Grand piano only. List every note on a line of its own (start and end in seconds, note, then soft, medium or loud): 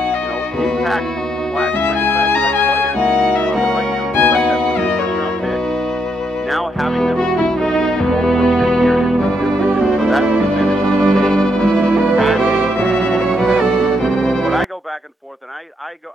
0.00 0.51 B1 soft
0.00 0.51 B3 soft
0.00 0.51 D#4 soft
0.00 0.52 F#4 soft
0.53 1.71 D#2 soft
0.53 1.72 B3 soft
0.53 1.72 D#4 soft
0.53 1.72 F#4 soft
1.73 2.92 C#2 soft
1.73 2.92 C#4 soft
1.73 2.92 E4 soft
2.95 3.53 C#2 soft
2.95 3.54 A#3 soft
2.95 3.54 E4 soft
2.95 3.54 F#4 soft
3.54 4.14 C#2 soft
3.54 4.15 A#3 soft
3.54 4.15 E4 soft
3.54 4.14 F#4 soft
4.14 4.76 D#2 soft
4.14 4.76 B3 soft
4.14 4.76 D#4 soft
4.14 4.76 F#4 soft
4.77 5.41 F#2 soft
4.77 5.41 A#3 soft
4.77 5.42 E4 soft
4.77 5.42 F#4 soft
5.42 6.71 B1 soft
5.42 6.71 B3 soft
5.42 6.71 D#4 soft
5.42 6.71 F#4 soft
6.76 6.96 E1 soft
6.76 6.96 E2 soft
6.97 7.16 B3 soft
6.97 7.16 E4 soft
6.97 7.16 G4 soft
7.17 7.36 B3 soft
7.17 7.36 E4 soft
7.17 7.37 G4 soft
7.39 7.58 B1 soft
7.39 7.58 B2 soft
7.60 7.78 B3 soft
7.60 7.78 F#4 soft
7.60 7.78 A4 soft
7.79 7.98 B3 soft
7.79 7.98 F#4 soft
7.79 7.98 A4 soft
8.00 8.20 E1 soft
8.00 8.20 E2 medium
8.21 8.39 B3 soft
8.21 8.39 E4 soft
8.21 8.39 G4 soft
8.41 8.58 B3 soft
8.41 8.59 E4 soft
8.41 8.59 G4 soft
8.61 8.80 E1 soft
8.61 8.80 E2 soft
8.81 8.99 B3 soft
8.81 8.99 E4 soft
8.81 8.99 G4 soft
9.01 9.19 B3 soft
9.01 9.19 E4 soft
9.01 9.19 G4 soft
9.21 9.40 G1 soft
9.21 9.40 G2 medium
9.41 9.59 B3 soft
9.41 9.59 D4 soft
9.41 9.59 G4 soft
9.62 9.79 B3 soft
9.62 9.79 D4 soft
9.62 9.80 G4 medium
9.81 10.00 D2 medium
9.81 10.00 D3 soft
10.00 10.18 C4 soft
10.00 10.18 D4 soft
10.00 10.19 A4 medium
10.20 10.38 C4 soft
10.20 10.38 D4 soft
10.20 10.39 A4 soft
10.40 10.59 G1 medium
10.40 10.59 G2 medium
10.61 10.78 B3 soft
10.61 10.78 D4 soft
10.61 10.78 G4 soft
10.81 10.98 B3 soft
10.81 10.99 D4 soft
10.81 10.99 G4 medium
10.99 11.18 G1 medium
10.99 11.18 G2 medium
11.20 11.37 B3 soft
11.20 11.37 D4 soft
11.20 11.37 G4 medium
11.39 11.56 B3 soft
11.39 11.57 D4 soft
11.39 11.57 G4 soft
11.59 11.78 G#1 medium
11.59 11.78 G#2 medium
11.79 11.96 B3 soft
11.79 11.96 D4 soft
11.79 11.97 E4 medium
11.98 12.16 B3 soft
11.98 12.17 D4 soft
11.98 12.17 E4 medium
12.19 12.38 A1 medium
12.19 12.38 A2 medium
12.38 12.57 C4 soft
12.38 12.57 E4 medium
12.59 12.77 C4 soft
12.59 12.77 E4 soft
12.79 12.99 A#1 medium
12.79 12.98 A#2 medium
13.00 13.18 C#4 soft
13.00 13.18 E4 soft
13.00 13.18 F#4 soft
13.21 13.39 C#4 soft
13.21 13.39 E4 soft
13.21 13.39 F#4 medium
13.41 13.60 B1 medium
13.41 13.60 B2 soft
13.61 13.78 B3 soft
13.61 13.79 D4 soft
13.61 13.79 F#4 medium
13.80 13.99 B3 soft
13.80 13.99 D4 soft
13.80 13.99 F#4 soft
14.00 14.21 C2 medium
14.00 14.21 C3 soft
14.21 14.40 G3 soft
14.21 14.40 C4 soft
14.21 14.41 E4 soft
14.42 14.61 G3 soft
14.42 14.61 C4 soft
14.42 14.61 E4 soft